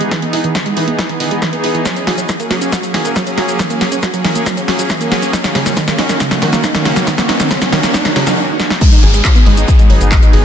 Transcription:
0.01 E3 G#3 B3 D#4 G#4, closed hi-hat
0.11 E3 B3 D#4 G#4, kick, snare, closed hi-hat
0.22 B3, closed hi-hat
0.33 E1 E4, open hi-hat
0.44 E3, closed hi-hat
0.55 D#3 E3 B3 D#4 G#4, kick, snare, closed hi-hat
0.66 E3 G#3 B3 D#4 G#4, closed hi-hat
0.76 E1 E3 B3 D#4 G#4, open hi-hat
0.87 E3 B3 D#4 G#4, closed hi-hat
0.99 E4, kick, snare, closed hi-hat
1.09 E3, closed hi-hat
1.20 E1 D#3 E3 B3 D#4 G#4, open hi-hat
1.31 E1 E3 G#3 B3 D#4 G#4, closed hi-hat
1.42 E3 B3 D#4 G#4, kick, snare, closed hi-hat
1.52 E3 B3 D#4 G#4, closed hi-hat
1.64 E1 E4, open hi-hat
1.74 E3 B3 D#4 G#4, closed hi-hat
1.85 F#3 A#3 C#4 G#4, kick, snare, closed hi-hat, riser, shaker
1.96 C#4, closed hi-hat, shaker
2.07 F#1 F#4, snare, open hi-hat
2.18 F#3, closed hi-hat, shaker
2.29 E3 F#3 A#3 C#4 G#4, kick, snare, closed hi-hat, shaker
2.40 F#3 A#3 C#4 G#4, closed hi-hat, shaker
2.51 F#1 F#3 A#3 C#4 G#4, snare, open hi-hat
2.61 F#3 A#3 C#4 G#4, closed hi-hat, shaker
2.72 F#4, kick, snare, closed hi-hat, shaker
2.83 F#3, closed hi-hat, shaker
2.94 F#1 E3 F#3 A#3 C#4 G#4, snare, open hi-hat
3.05 E1 F#3 A#3 C#4 G#4, closed hi-hat, shaker
3.16 F#3 A#3 C#4 G#4, kick, snare, closed hi-hat, shaker
3.27 F#3 A#3 C#4 G#4, closed hi-hat, shaker
3.38 F#1 F#4, snare, open hi-hat
3.48 F#3 A#3 C#4 G#4, closed hi-hat, shaker
3.59 E3 F#3 A#3 C#4 G#4, kick, snare, closed hi-hat, shaker
3.70 A#3, closed hi-hat, shaker
3.81 F#1 F#3, snare, open hi-hat
3.92 C#4, closed hi-hat, shaker
4.03 F#3 A#3 C#4 F#4 G#4, kick, snare, closed hi-hat, shaker
4.13 F#3 A#3 C#4 G#4, closed hi-hat, shaker
4.24 F#1 E3 F#3 A#3 C#4 G#4, snare, open hi-hat
4.35 F#3 A#3 C#4 G#4, closed hi-hat, shaker
4.46 F#3, kick, snare, closed hi-hat, shaker
4.57 C#4, closed hi-hat, shaker
4.68 F#1 F#3 A#3 C#4 F#4 G#4, snare, open hi-hat
4.79 E1 F#3 A#3 C#4 G#4, closed hi-hat, shaker
4.89 E3 F#3 A#3 C#4 G#4, kick, snare, closed hi-hat, shaker
5.00 F#3 A#3 C#4 G#4, closed hi-hat, shaker
5.12 F#1 F#3, snare, open hi-hat
5.22 F#3 A#3 C#4 G#4, closed hi-hat, shaker
5.33 D#3 A#3 C#4 D#4 F#4, kick, snare, closed hi-hat, shaker
5.44 D#3, snare, closed hi-hat, shaker
5.55 D#2 C#3, snare, open hi-hat
5.66 F#3, snare, closed hi-hat, shaker
5.76 D#3 A#3 C#4 F#4, kick, snare, closed hi-hat, shaker
5.87 D#3 A#3 C#4 F#4, snare, closed hi-hat, shaker
5.98 D#2 D#3 A#3 C#4 D#4 F#4, snare, open hi-hat
6.09 D#3 A#3 C#4 F#4, snare, closed hi-hat, shaker
6.20 C#3, kick, snare, closed hi-hat, shaker
6.31 F#3, snare, closed hi-hat, shaker
6.42 D#2 D#3 A#3 C#4 F#4, snare, open hi-hat
6.53 C#2 D#3 A#3 C#4 F#4, snare, closed hi-hat, shaker
6.63 D#3 A#3 C#4 D#4 F#4, kick, snare, closed hi-hat, shaker
6.74 D#3 A#3 C#4 F#4, snare, closed hi-hat, shaker
6.85 D#2 C#3, snare, open hi-hat
6.96 D#3 F#3 A#3 C#4 F#4, snare, closed hi-hat, shaker
7.07 D#3 A#3 C#4 F#4, kick, snare, closed hi-hat, shaker
7.18 A#3, snare, closed hi-hat, shaker
7.29 D#2 D#4, snare, open hi-hat
7.40 D#3, snare, closed hi-hat, shaker
7.51 C#3 D#3 A#3 C#4 F#4, kick, snare, closed hi-hat, shaker
7.61 D#3 F#3 A#3 C#4 F#4, snare, closed hi-hat, shaker
7.72 D#2 D#3 A#3 C#4 F#4, snare, open hi-hat
7.83 D#3 A#3 C#4 F#4, snare, closed hi-hat, shaker
7.94 D#4, kick, snare, closed hi-hat, shaker
8.05 D#3, snare, closed hi-hat, shaker
8.16 D#2 C#3 D#3 A#3 C#4 F#4, snare, open hi-hat
8.27 C#2 D#3 F#3 A#3 C#4 F#4, snare, closed hi-hat, shaker
8.60 snare
8.70 snare
8.81 F#3 G#3 B3 D#4 G#4, kick, closed hi-hat, crash, downlifter, shaker
8.92 D#4, closed hi-hat, shaker
9.03 G#1 G#4, open hi-hat
9.14 G#3, closed hi-hat, shaker
9.24 F#3 B3 D#4 G#4, kick, clap, closed hi-hat, shaker
9.35 F#3 B3 D#4 G#4, closed hi-hat, shaker
9.46 G#1 F#3 G#3 B3 D#4 G#4, open hi-hat
9.57 F#3 B3 D#4 G#4, closed hi-hat, shaker
9.68 G#4, kick, closed hi-hat, shaker
9.79 G#3, closed hi-hat, shaker
9.89 G#1 F#3 B3 D#4 G#4, open hi-hat
10.00 G#1 F#3 B3 D#4 G#4, closed hi-hat, shaker
10.11 F#3 G#3 B3 D#4 G#4, kick, clap, closed hi-hat, shaker
10.17 closed hi-hat
10.22 F#3 B3 D#4 G#4, closed hi-hat, shaker
10.33 G#1 G#4, open hi-hat

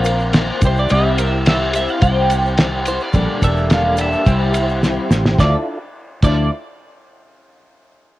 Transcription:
Already playing: A#1 C4 F4 A#4 C5 F5
0.04 C4 F4 A#4, ride, shaker
0.20 shaker
0.32 A#3 C4 F4 A#4, snare, ride, shaker
0.60 C2 C4 E4 G4, kick, ride, shaker
0.65 C4 G4 C5
0.76 D5, shaker
0.89 C2 C3 G3 C4 E4 G4 E5, ride, shaker
1.17 C4 E4 G4 A#4, ride, shaker
1.46 G3 C4 E4 G4 E5, snare, ride, shaker
1.73 E4 G4 E5, ride, shaker
1.77 C4
1.88 F5, shaker
1.99 C2 C3 G3 C4 E4 G4 G5, kick, ride, shaker
2.28 C4 E4 G4, ride, shaker
2.46 shaker
2.57 G3 C4 E4 G4, snare, ride, shaker
2.85 C4 E4 G4 C5, ride, shaker
3.00 D5, shaker
3.12 A#1 A#2 D3 G3 A#3 D4 G4 A4, kick, ride, shaker
3.16 A#3 D4 G4 A4
3.42 E1 G3 A#3 D4 G4 A4 E5, kick, ride, shaker
3.57 shaker
3.69 G3 A#3 D4 A4, snare, ride, shaker
3.74 F5
3.95 G3 A#3 D4 A4, ride, shaker
4.01 E5
4.12 shaker
4.24 C2 C3 G3 C4 E4 G4 C5, kick, ride, shaker
4.52 C4 E4 G4, ride, shaker
4.69 shaker
4.81 G3 C4 E4 G4, snare, shaker
5.09 A1 C4 E4 G4, snare, shaker
5.25 snare, shaker
5.38 D2 D3 F3 D4 E4 F4 A4 D5, kick, snare, shaker
6.22 D2 D3 F3 D4 E4 F4 A4 D5, kick, crash, shaker

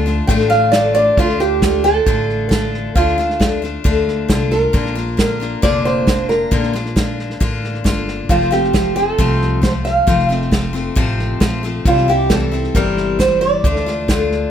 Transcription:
Already playing: D2 A5
0.06 A3 D4 F4, snare
0.27 A1 D3 A3 D4 F4 G5, kick, snare
0.40 snare
0.50 F5, snare
0.72 D3 A3 D4 D5, snare, hi-hat pedal
0.76 F4
0.95 D4 F4 D5, snare
0.99 A3
1.17 D2 D3 A3 D4 F4, kick, snare
1.29 snare
1.40 A3 D4 F4 G4, snare
1.62 D3 A3 D4 F4, kick, snare, hi-hat pedal
1.84 A3 D4 F4 A4, snare
2.06 A1 D3 A3 D4 F4, kick, snare
2.29 snare
2.49 D3 A3 A4, kick, snare, hi-hat pedal
2.53 D4 F4
2.74 snare
2.95 D2 D3 A3 D4 F4, kick, snare
3.07 snare
3.18 A3 D4 F4, snare
3.30 snare
3.40 D3 A3 D4 F4, kick, snare, hi-hat pedal
3.62 A3 D4 F4, snare
3.84 D2 D3 A3 D4 F4, kick, snare
4.08 snare
4.29 C2 D3 A3 D4 F4, kick, snare, hi-hat pedal
4.51 A3 D4 F4 A#4, snare
4.73 A#1 A#2 D3 A#3 D4 F4, kick, snare
4.85 snare
4.95 A#3 D4 F4, snare
5.17 D3 A#3 D4 F4 A#4, kick, snare, hi-hat pedal
5.40 A#3 D4 F4, snare
5.62 F1 A#2 D3 A#3 D4 F4 D5, kick, snare
5.85 C5, snare
6.07 D3 A#3 D4 F4, kick, snare, hi-hat pedal
6.29 A#4, snare
6.51 A#1 A#2 D3 A#3 D4 F4, kick, snare
6.63 snare
6.73 A#3 D4 F4, snare
6.85 snare
6.96 D3 A#3 D4 F4, kick, snare, hi-hat pedal
7.19 snare
7.30 snare
7.40 A1 D3 A#3 D4 F4, kick, snare
7.64 snare
7.74 snare
7.84 G1 D3 A#3 D4 F4, kick, snare, hi-hat pedal
8.08 snare
8.29 F1 F2 C3 F3 A3 C4 F4, kick, snare
8.41 snare
8.51 F3 A3 C4 F4 G4, snare
8.64 snare
8.73 F3 A3 C4 F4, kick, snare, hi-hat pedal
8.96 F3 A3 C4 F4 A4, snare
9.18 C2 F2 C3 F3 A3 C4 F4, kick, snare
9.41 snare
9.62 F3 A3 C4 F4 C5, kick, snare, hi-hat pedal
9.85 F5, snare
10.07 F1 F2 C3 F3 A3 C4 F4, kick, snare
10.19 snare
10.29 F3 A3 C4 F4 E5, snare
10.41 snare
10.51 F3 A3 C4 F4, kick, snare, hi-hat pedal
10.73 F3 A3 C4 F4, snare
10.95 A1 F2 C3 F3 A3 C4 F4, kick, snare
11.19 snare
11.40 A#1 F3 A3 C4 F4, kick, snare, hi-hat pedal
11.63 F3 A3 C4 F4, snare
11.85 C2 C3 E3 G3 C4 E4 F4, kick, snare
11.97 snare
12.08 C4 E4 G4, snare
12.30 E3 G3 C4 E4 A4, kick, snare, hi-hat pedal
12.52 G3 C4 E4, snare
12.64 snare
12.75 G1 C3 E3 G3 C4 E4 A#4, kick, snare
12.97 snare
13.19 E3 G3 C4 E4 C5, kick, snare, hi-hat pedal
13.41 D5, snare
13.64 D2 D3 A3 D4 F4, kick, snare
13.76 snare
13.86 A3 D4 F4, snare
14.08 D3 A3 D4 F4, kick, snare, hi-hat pedal
14.31 snare

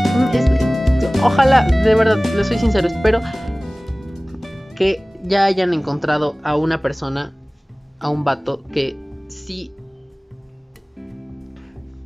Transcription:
Already playing: G2 F#5
0.05 E3 A3 D4 G4 C5, snare, closed hi-hat
0.19 E3 A3 D4 G4 C5, closed hi-hat
0.33 C3 E5, closed hi-hat
0.47 kick
0.60 C3 E3 A3 D4 G4 C5, closed hi-hat
0.74 closed hi-hat
0.87 C3, kick, closed hi-hat
1.01 E3 A3 D4 G4 B4, snare, closed hi-hat
1.14 G2 D5, snare, closed hi-hat
1.29 snare, closed hi-hat
1.37 G5
1.42 D2, open hi-hat
1.46 F#5
1.56 closed hi-hat
1.69 E2 E5, kick, closed hi-hat
1.83 closed hi-hat
1.97 closed hi-hat
2.11 G#2 D5, closed hi-hat
2.24 E2, snare, closed hi-hat
2.40 B1
2.52 F3 B3 D4 E4 G#4 F5, open hi-hat
2.66 kick, closed hi-hat
2.79 E3, closed hi-hat
2.92 E2 F3 B3 D4 E4 B4, closed hi-hat
3.06 kick, closed hi-hat
3.21 E2, snare
3.33 F3 B3 D4 E4 B4, muted fretless electric bass stroke, snare, closed hi-hat
3.48 D3, kick
3.61 E2 F3 B3 D4 E4 G#4 B4, open hi-hat
3.75 snare, closed hi-hat
3.88 A1 E3 A3 D4 G4 B4, kick, closed hi-hat
4.02 E2, closed hi-hat
4.16 closed hi-hat
4.29 closed hi-hat
4.42 E3 A3 D4 G4 B4 D5, snare, closed hi-hat
4.57 E3 A3 D4 G4 A4, closed hi-hat
4.70 A2 E5, closed hi-hat
4.84 kick
4.97 A2 E3 A3 D4 G4 B4, closed hi-hat
5.11 closed hi-hat
5.24 A2 E5, kick, closed hi-hat
5.38 E3 A3 D4 G4 C5, closed hi-hat
5.51 E2 F#5, snare, closed hi-hat
5.65 closed hi-hat
5.79 F#2, open hi-hat
5.93 closed hi-hat
6.06 B1 C#5, kick, closed hi-hat
6.21 closed hi-hat
6.34 closed hi-hat
6.47 D#2 B4, closed hi-hat
6.61 B1, snare, closed hi-hat
6.75 F#2
6.88 D#3 G#3 C#4 F#4 G#4 B4, open hi-hat
7.03 kick, closed hi-hat
7.16 B2, closed hi-hat
7.30 B1 D#3 A3 C#4 F#4 G#4, closed hi-hat
7.43 G#1, kick, closed hi-hat
7.70 A1 D#3 G#3 C#4 F#4 G#4, high tom
7.85 mid tom
7.98 B1 D#3 G#3 C#4 F#4 B4, snare
8.12 snare

